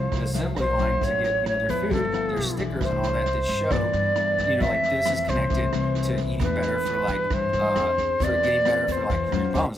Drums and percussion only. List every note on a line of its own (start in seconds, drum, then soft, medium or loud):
0.12 kick medium
0.12 cross-stick medium
0.12 snare soft
0.34 snare soft
0.56 cross-stick soft
0.56 snare soft
0.79 kick soft
0.79 snare soft
1.02 kick soft
1.02 snare soft
1.24 snare soft
1.46 cross-stick medium
1.46 snare soft
1.69 kick soft
1.69 snare soft
1.91 kick medium
1.91 snare soft
2.14 cross-stick soft
2.14 snare soft
2.36 snare soft
2.59 kick soft
2.59 snare soft
2.81 kick medium
2.81 cross-stick medium
2.81 snare soft
3.03 snare soft
3.26 snare soft
3.48 kick soft
3.48 snare soft
3.71 kick medium
3.71 cross-stick medium
3.71 snare soft
3.93 snare soft
4.16 cross-stick medium
4.16 snare soft
4.38 kick soft
4.38 snare soft
4.61 kick medium
4.61 snare soft
4.83 snare soft
5.05 cross-stick medium
5.05 snare soft
5.28 kick soft
5.28 snare soft
5.50 kick medium
5.50 snare soft
5.73 cross-stick medium
5.73 snare soft
5.95 snare soft
6.18 kick soft
6.18 snare soft
6.40 kick medium
6.40 cross-stick medium
6.40 snare soft
6.62 snare soft
6.85 snare soft
7.08 kick soft
7.08 snare soft
7.30 kick medium
7.30 cross-stick medium
7.30 snare soft
7.53 snare soft
7.76 cross-stick medium
7.76 snare soft
7.98 kick soft
7.98 snare soft
8.20 kick medium
8.20 snare soft
8.43 snare soft
8.65 cross-stick medium
8.65 snare soft
8.88 kick soft
8.88 snare soft
9.10 kick medium
9.10 snare soft
9.32 cross-stick medium
9.32 snare soft
9.55 snare soft